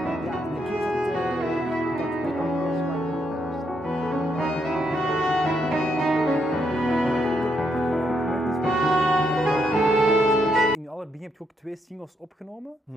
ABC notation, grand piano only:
X:1
M:4/4
L:1/8
Q:1/4=112
K:E
V:1 name="Grand piano" clef=bass
(3E,, B,, E (3B,, G B,, (3E,, B, E (3B,, G B,, | (3E,, E, F (3E, A E, (3E,, C F (3E, A E, | (3D,, D, F (3D, A D, (3D,, B, F (3D, A D, | (3E,, B,, E (3B,, G B,, (3E,, B, E (3B,, G B,, |
(3D,, D, F (3D, B D, (3C,, C, E (3C, A C, |]